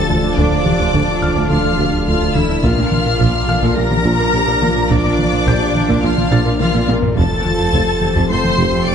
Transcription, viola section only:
Already playing: A4
0.37 D4
1.50 F4
2.08 F4
2.36 E4
2.64 F4
3.77 A#4
4.91 D4
6.04 F4
6.60 F4
7.17 A4
8.30 C5
8.87 D5

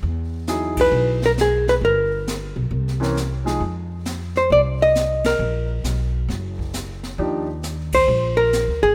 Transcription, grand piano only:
0.48 F#3 D#4 E4 G#4
3.00 E3 C4 C#4 A#4
3.44 F3 G#3 D#4 G#4
7.18 F3 D4 D#4 G4

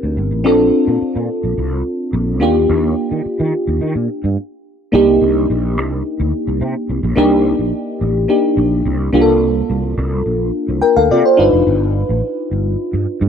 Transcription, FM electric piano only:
Already playing: C4 D#4 G4 A#4
0.44 C4 D4 F4 A4
2.40 A#3 D4 F4 G4
4.92 A#3 D4 D#4 G4
7.16 A#3 D4 D#4 G4
8.28 A#3 D4 D#4 G4
9.13 A#3 D4 F4 G4
9.21 A4
10.82 A#4 G5
10.96 A4 F5
11.11 F4 D5
11.25 C5
11.37 D4 D#4 F4 B4

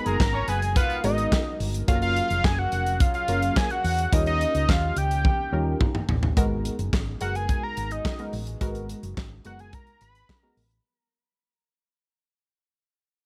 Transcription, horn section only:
0.06 G#3 G#4
0.34 C#4 C#5
0.48 B3 B4
0.76 B3 B4

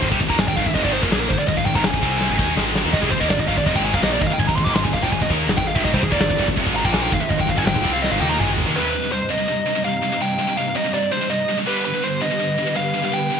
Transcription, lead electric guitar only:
0.30 A#5
0.39 G#5
0.48 G5
0.57 F5
0.66 E5
0.74 D#5
0.84 D5
0.93 C5
1.03 A#4
1.12 G#4
1.20 A#4
1.29 C5
1.39 D5
1.48 D#5
1.57 F5
1.66 G5
1.75 A#5
1.84 G#5
2.93 D#5
3.01 G#4
3.11 C5
3.20 D#5
3.29 D5
3.40 D#5
3.48 F5
3.58 D5
3.67 D#5
3.75 G5
3.85 G#5
3.95 F5
4.03 D#5
4.13 D5
4.22 D#5
4.27 F5
4.33 G5
4.39 G#5
4.47 A#5
4.56 C6
4.65 D6
4.75 C6
4.83 G#5
4.93 F5
5.03 G5
5.12 G#5
5.22 D#5
5.57 G5
5.67 F5
5.75 E5
5.84 D#5
5.94 C5
6.03 G#4
6.12 D5
6.76 A#5
6.85 G5
6.93 G#5
7.03 G5
7.12 F5
7.21 E5
7.31 D#5
7.40 G5
7.49 F5
7.58 G#5
7.66 G5
7.93 F5
8.02 D#5
8.11 F5
8.21 G5
8.29 A#5
8.38 G#5
8.76 B4
9.12 C5
9.30 D#5
9.85 F5
10.22 G5
10.57 F5
10.76 D#5
10.94 D5
11.11 C5
11.30 D#5
11.67 B4
11.85 B4
12.04 C5
12.22 D#5
12.76 F5
13.05 F5
13.14 G5

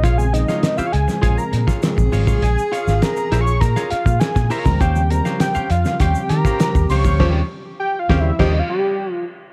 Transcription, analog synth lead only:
0.04 F5
0.18 G#5
0.33 D#5
0.77 F5
0.92 G#5
1.22 G#5
1.38 A#5
2.42 G#5
2.72 F5
3.02 A#5
3.41 C#6
3.61 A#5
3.91 F5
4.20 G#5
4.51 A#5
4.81 G5
5.10 A#5
5.41 G5
5.71 F5
6.00 G5
6.30 A#5
6.90 C#6
7.79 G5
7.99 F5
8.20 E5
8.40 D#5
8.59 F5
8.70 G4
9.13 F4

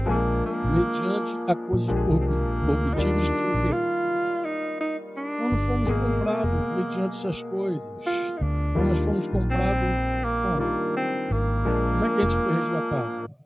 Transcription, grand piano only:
0.06 F3 G#3 A#3 C4 G#4
0.15 D4
1.88 F3 G#3 A#3 D4 G4
1.96 G#4
2.96 D#3 G3 A#3 F4 D5
5.86 B2 G#3 A#3 G#4
8.75 D#3 G3 A#3 D4 F4
10.57 D#3 G3 A#3 D4 F4
11.65 F3 G#3 A#3 D4 G#4

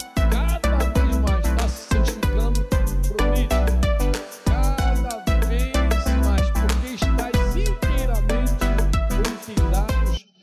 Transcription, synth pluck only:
0.17 E5
0.64 D5
0.80 E5
0.95 B4
1.27 D5
1.91 C5
2.23 B4
2.72 C5
3.19 D5
3.51 E5
3.83 D5
4.78 F#5
5.27 E5
5.74 D5
5.91 E5
6.38 D5
7.02 E5
7.34 B4
7.83 C5
8.29 D5
8.61 E5
8.93 E5
9.89 C5

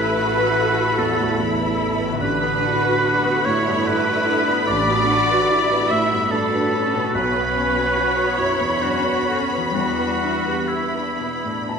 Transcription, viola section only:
Already playing: E4 A4
2.22 D3 A3
2.44 B3
2.63 D4
2.84 F#4
3.04 D4
3.25 B3
3.46 A3
3.68 B3
3.86 D4
4.08 F#4
4.28 D4
4.48 B3
4.68 A3
4.89 B3
5.10 D4
5.30 F#4
5.51 D4
5.71 B3
5.91 A3
6.10 B3
6.32 D4
6.52 F#4
6.73 D4
6.94 B3
7.15 F#3 C#5
7.35 B3
7.56 C#4
7.78 F#4
7.97 C#4
8.18 B3
8.40 F#3
8.60 B3
8.84 C#4
9.06 F#4
9.28 C#4
9.51 B3
9.76 B3 D4
10.00 D4
10.24 E4
10.47 G4
10.71 E4
10.95 D4
11.21 B3
11.47 D4
11.72 E4

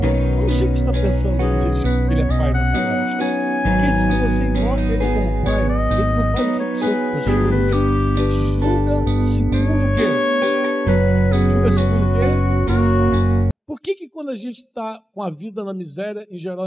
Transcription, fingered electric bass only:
0.03 B1
1.84 B1
2.29 B1
3.65 G#1
5.45 G#1
5.90 G#1
7.26 G1
9.06 G1
9.51 G1
10.86 F#1
12.67 F#1
13.12 F#1

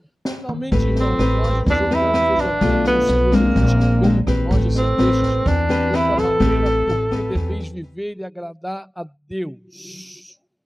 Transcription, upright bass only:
0.72 A1
1.19 A1
1.67 E2
2.37 A1
2.61 B1
3.08 B1
3.56 A#1
4.27 A#1
4.51 A1
4.98 A1
5.46 E2
6.17 A1
6.40 A1
6.87 A1
7.35 E2
8.06 A1

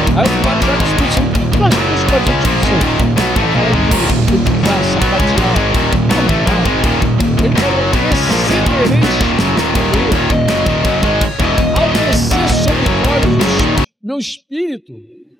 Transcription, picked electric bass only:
0.07 D#1
0.26 B1
0.44 A1
0.62 A#1
0.80 G#1
0.98 D#1
1.17 D#1
1.35 D#1
1.54 D#1
1.72 F#1
2.08 B1
2.27 C#2
2.45 A#1
2.64 G#1
2.81 D#1
2.99 D#1
3.18 B1
3.36 A1
3.55 A#1
3.72 G#1
3.91 D#1
4.10 D#1
4.28 D#1
4.47 D#1
4.64 F#1
5.02 B1
5.19 C#2
5.38 A#1
5.56 G#1
5.74 D#1
5.93 D#1
6.11 B1
6.29 A1
6.47 A#1
6.66 G#1
6.84 D#1
7.02 D#1
7.20 D#1
7.39 D#1
7.57 F#1
7.93 B1
8.12 C#2
8.30 A#1
8.48 G#1
8.66 D#1
8.84 D#1
9.03 B1
9.21 D#1
9.39 F#1
9.57 D#1
9.76 D#1
9.94 F#1
10.12 D#1
10.30 D#1
10.49 F#1
10.66 D#1
10.85 F#1
11.03 G#1
11.40 E1
11.58 D#1
11.76 D#1
11.95 A1
12.12 D#1
12.31 E1
12.50 D#1
12.68 D#1
12.86 F#1
13.04 D#1
13.23 D#1
13.41 F#1
13.60 D#1
13.78 F#1

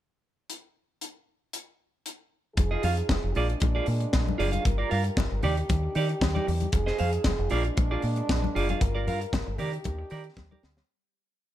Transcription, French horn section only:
2.56 F3 D#4 G#4
3.34 G#3 A#3 D4
4.65 G3 F4 A#4
5.43 D#3 D4 G4
6.72 F3 D#4 G#4
7.51 G#3 A#3 D4
8.80 G3 F4 A#4
9.58 D#3 D4 G4

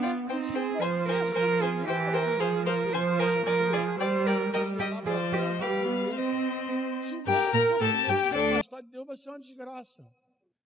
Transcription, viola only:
Already playing: B3
0.30 C4
0.82 F3
1.35 F3
1.88 E3
2.39 F3
2.93 F3
3.46 F3
3.99 G3
4.53 G3
5.06 F3
5.61 G3
6.15 C4
7.27 G4
7.54 A#4
7.81 A4
8.08 G4
8.34 D4

